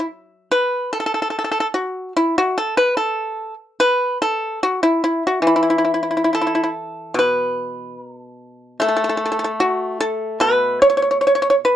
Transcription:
pipa
Already playing: F#3
0.52 B4
0.93 A4
1.00 A4
1.06 A4
1.14 A4
1.22 A4
1.30 A4
1.39 A4
1.44 A4
1.51 A4
1.60 A4
1.74 F#4
2.17 E4
2.38 F#4
2.58 A4
2.77 B4
2.97 A4
3.80 B4
4.22 A4
4.63 F#4
4.83 E4
5.04 E4
5.27 F#4
5.42 E3
5.47 E4
5.56 E4
5.63 E4
5.70 E4
5.78 E4
5.85 E4
5.94 E4
6.03 E4
6.11 E4
6.17 E4
6.24 E4
6.33 E4 A4
6.41 E4
6.47 E4
6.55 E4
6.64 E4
7.14 B2
7.19 B4
8.00 A#4
8.20 A4
8.80 A3 A4
8.88 A4
8.97 A4
9.04 A4
9.09 A4
9.17 A4
9.26 A4
9.32 A4
9.39 A4
9.44 A4
9.60 F#4
10.00 A4
10.40 B2 B4
10.82 C#5
10.90 C#5
10.97 C#5
11.02 C#5
11.11 C#5
11.21 C#5
11.27 C#5
11.35 C#5
11.42 C#5
11.50 C#5
11.65 B4

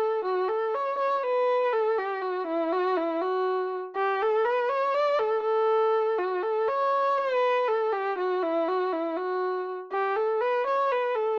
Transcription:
kamancheh
Already playing: A4
0.24 F#4
0.48 A4
0.75 C#5
0.98 C#5
1.16 C#5
1.23 B4
1.73 A4
1.98 G4
2.22 F#4
2.47 E4
2.72 F#4
2.97 E4
3.22 F#4
3.96 G4
4.22 A4
4.45 B4
4.69 C#5
4.94 D5
5.19 A4
5.42 A4
6.18 F#4
6.43 A4
6.68 C#5
7.18 B4
7.68 A4
7.93 G4
8.18 F#4
8.43 E4
8.68 F#4
8.93 E4
9.17 F#4
9.92 G4
10.16 A4
10.41 B4
10.66 C#5
10.91 B4
11.14 A4

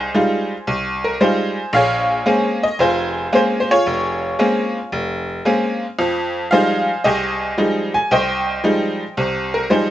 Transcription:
honky-tonk piano
Already playing: D#4 G#4 C5
0.14 G3 G#3 D#4 F4
0.67 C2
1.04 A#4
1.21 G3 G#3 D#4 F4 G#4 C5
1.73 A#1 G#4 C#5 F5
2.26 G#3 A#3 C4 C#4
2.63 D#5
2.79 F1 F4 G#4 C5
3.32 G#3 A#3 C4 C#4 C5
3.60 C5
3.71 F4 G#4 C#5
3.86 F1
4.39 G#3 A#3 C4 C#4
4.92 F1
5.45 G#3 A#3 C4 C#4
5.99 F2 F3
6.51 F3 G3 G#3 D#4 G#4 C5 F5
7.04 C2 G4 G#4 D#5
7.57 F3 G3 G#3 D#4
7.94 G#5
8.11 C2 C5 D#5 G5
8.64 F3 G3 G#3 D#4
9.17 C2 C3
9.54 A#4
9.70 F3 G3 G#3 D#4 G#4 C5

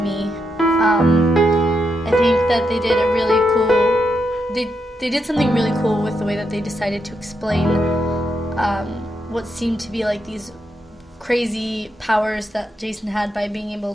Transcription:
grand piano
Already playing: D#4 F#4 G#4
0.59 E4
0.98 E2 E3 B3
1.36 G#4
2.12 B4
2.90 B4
3.29 A4
3.69 B4
5.36 G#2 D#3 B3
7.50 E2
7.55 B2
7.60 G#3
7.65 E4
7.70 B4
7.75 D#5

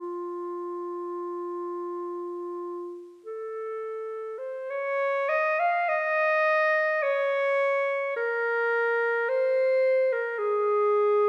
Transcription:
clarinet
Already playing: F4
3.26 A4
4.38 C5
4.70 C#5
5.29 D#5
5.60 F5
5.89 D#5
7.03 C#5
8.16 A#4
9.29 C5
10.12 A#4
10.38 G#4

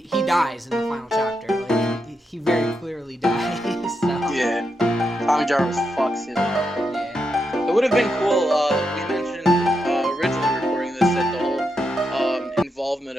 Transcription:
honky-tonk piano
0.12 C4 C5 C6
0.71 A#3 A#4 A#5
1.11 A3 A4 A5
1.49 G3 G4 G5
1.69 A#2 A3 D#4 F4
2.46 A#2 A3 D#4 F4
3.24 A#1 A#2 G5
3.43 F5
3.64 A#3 D4 F4
3.84 A#5
4.02 F2 F3
4.22 G5
4.42 A#3 D4 F4
4.80 A#1 A#2 F5
5.00 G5
5.19 A#3 D4 F4
5.38 F5
5.59 F2 F3
5.77 G5
5.98 A#3 D4 F4
6.36 G1 G2 F5
6.55 D#5
6.76 B3 D4 F4
6.94 F5
7.15 D2 D3
7.34 G5
7.53 B3 D4 F4
7.91 C2 C3 D#5
8.30 C4 D#4 G4 C5
8.51 D5
8.70 G1 G2 C5
9.08 C4 D#4 G4
9.46 F2 F3 A5
9.66 G5
9.85 C4 D#4 F4
10.04 C6
10.23 C2 C3
10.42 A5
10.62 C4 D#4 F4
11.01 F2 F3 G5
11.20 A5
11.39 C4 D#4 F4
11.58 F5
11.77 C2 C3
11.97 D#5
12.18 C4 D#4 F4
12.57 F2 F3 D5

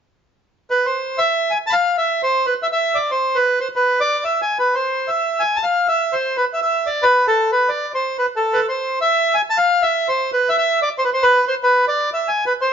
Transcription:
bandoneon
0.70 B4
0.86 C5
1.18 E5
1.51 G#5
1.67 A5 B5
1.73 F5
1.98 E5
2.23 C5
2.46 B4
2.63 E5
2.72 E5
2.95 D5
3.11 C5
3.35 B4
3.60 C5
3.76 B4
4.00 D5
4.25 E5
4.42 G#5
4.59 B4
4.75 C5
5.08 E5
5.40 G#5
5.56 A5
5.63 F5
5.88 E5
6.13 C5
6.37 B4
6.53 E5
6.62 E5
6.86 D5
7.03 B4
7.27 A4
7.52 B4
7.69 D5
7.94 C5
8.19 B4
8.36 A4
8.53 B4
8.69 C5
9.01 E5
9.34 G#5
9.50 A5
9.58 F5
9.82 E5
10.08 C5
10.33 B4
10.49 E5
10.58 E5
10.82 D5
10.98 C5
11.05 B4
11.13 C5
11.23 B4
11.48 C5
11.63 B4
11.88 D5
12.14 E5
12.28 G#5
12.46 B4
12.61 C5

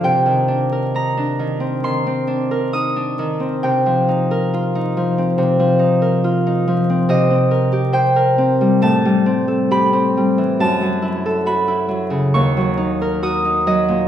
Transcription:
harp
Already playing: D4 A#4 C5
0.04 C3 G5
0.26 D#3
0.48 D4
0.72 A#4
0.95 D#4 A#5
1.17 D4
1.39 D#3
1.60 C4
1.84 D#3 C6
2.07 C4
2.27 D4
2.51 A#4
2.73 D#4 D#6
2.96 D4
3.19 D#3
3.40 C4
3.63 C3 G5
3.86 F3
4.08 D#4
4.31 A#4
4.54 F4
4.75 D#4
4.97 F3
5.18 C4
5.38 C3
5.59 F3
5.79 D#4
6.02 A#4
6.24 F4
6.47 D#4
6.68 F3
6.90 C4
7.09 C3 D#5
7.31 C4
7.51 A#4
7.72 G4
7.93 C5 G5
8.16 A#4
8.38 C4
8.61 G3
8.82 A2 A5
9.05 G3
9.26 C4
9.48 A4
9.71 G4 B5
9.93 C4
10.17 G3
10.38 E3
10.60 F#2 A5
10.82 F#3
11.02 E4
11.26 A4
11.46 F#4 B5
11.68 E4
11.88 F#3
12.10 C#3
12.34 D#2 C#6
12.57 F#3
12.77 D#4
13.01 A#4
13.22 F#4 D#6
13.45 D#4
13.67 F#3 D#5
13.88 A#2

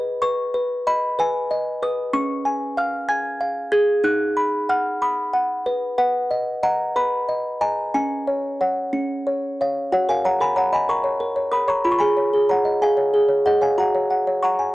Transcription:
music box
Already playing: G#4 B4 D#6
0.22 B4 C#6
0.54 B4
0.87 D#5 B5
1.19 B4 G#5
1.51 D#5
1.82 B4 D#6
2.13 C#4 C#6
2.45 G#5
2.77 F5 F6
3.09 G#5 G#6
3.41 F5
3.72 G#4 G#6
4.04 D#4 F#6
4.37 B5
4.69 F#5 F6
5.02 B5 D#6
5.33 F#5
5.66 B4
5.98 B4 F#5
6.31 D#5
6.63 D#5 F#5 A#5
6.96 B4 B5
7.29 D#5
7.61 D#5 G#5 A#5
7.94 C#4 G#5
8.27 C#5
8.61 C#5 F#5
8.93 C#4
9.27 C#5
9.61 C#5 F5
9.92 F#4 C#5 F#5
10.09 A#4 F5 G#5
10.25 C#5 F#5 A#5
10.40 A#4 G#5 B5
10.56 C#5 F#5 A#5
10.73 D#5 G#5 B5
10.89 A#4 A#5 C#6
11.04 C#5
11.20 A#4
11.36 C#5
11.52 A#4 B5 D#6
11.68 C#5 A#5 C#6
11.85 F4 B5
11.92 C#6
11.99 G#4 G#5 B5
12.17 C#5
12.33 G#4
12.49 C#5 F#5 A#5
12.65 D#5
12.82 G#4 F5 G#5
12.97 C#5
13.14 G#4
13.29 C#5
13.46 G#4 D#5 F#5
13.61 C#5 F5 G#5
13.78 F#4 F#5 A#5
13.95 C#5
14.11 F#5
14.27 C#5
14.43 F#5 A#5 C#6
14.59 G#5

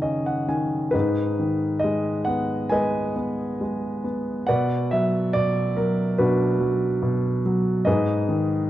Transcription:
grand piano
Already playing: F#2 C#3 D#3 A#3
0.02 C#4 D#5
0.26 F#5
0.48 D#3 G#5
0.91 G#2 D#4 G#4 B4
1.39 D#3
1.79 D#5
1.84 G#3
2.25 B3 F#5
2.69 G#3 B4 D#5 G#5
3.16 B3
3.61 G#3
4.04 B3
4.47 B2 B4 D5 F#5
4.91 F#3 E5
5.33 B2 D5
5.77 F#3 A#4
6.18 B2 D4 F#4 B4
6.60 F#3
7.02 B2
7.46 F#3
7.85 G#2 G#4 B4 D#5
8.29 D#3

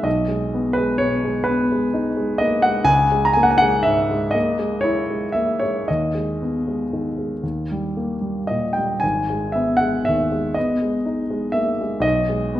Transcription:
grand piano
0.03 B1 D#5
0.28 G#3
0.54 B3
0.73 B4
0.78 G#3
0.98 B2 C#5
1.24 G#3
1.44 B4
1.48 B3
1.72 G#3
1.94 D#4
2.17 G#3
2.38 A#3 D#5
2.62 G#3 F#5
2.84 C#2 G#5
3.12 G#3
3.25 A#5
3.33 A#3 G#5
3.43 F#5
3.51 G#5
3.58 G#3 F#5
3.83 G#2 E5
4.11 G#3
4.31 A#3 D#5
4.59 G#3
4.81 E4 C#5
5.10 G#3
5.32 A#3 E5
5.59 G#3 C#5
5.88 D#2 D#5
6.15 G#3
6.42 B3
6.68 G#3
6.93 D#3
7.18 G#3
7.43 D#2
7.71 G3
7.97 A#3
8.21 G3
8.47 A#2 D#5
8.73 G5
8.77 G3
9.00 G#1 G#5
9.30 G#3
9.52 B3 E5
9.77 F#5
9.81 G#3
10.05 D#2 E5
10.32 G#3
10.54 B3 D#5
10.82 G#3
11.06 D#4
11.30 G#3
11.52 A#3 E5
11.81 G#3
12.00 B1 D#5
12.29 G#3
12.55 B3

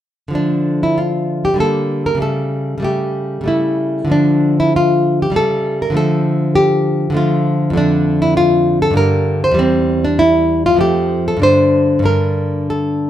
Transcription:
nylon-string guitar
0.28 D3 F3
0.33 A3 D4
0.83 E4
0.98 F4
1.45 G4
1.54 D3 G3
1.58 A#3 A4
2.06 A#4
2.15 C#3 G3
2.20 A3 A4
2.78 C#3 G3
2.82 A3 G4
3.41 C#3 G3
3.46 A3 E4
4.05 D3 F3
4.10 A3 D4
4.60 E4
4.76 F4
5.22 G4
5.30 C#3 G3 A3
5.36 A4
5.82 A#4
5.90 D3 F3
5.94 A3 A4
6.55 G4
7.10 D3 F3
7.14 A3 F4
7.70 F2 D3
7.76 A3 D4
8.22 E4
8.37 F4
8.82 A4
8.91 G2 D3
8.96 G3 A#4
9.44 C5
9.51 E2 G3
9.59 C4
10.05 D4
10.19 E4
10.66 F4
10.74 F2 F3
10.78 A3 G4
11.28 A4
11.37 G2 D3
11.42 D4 C5
11.99 G2 D3
12.04 D4 A#4
12.70 A4

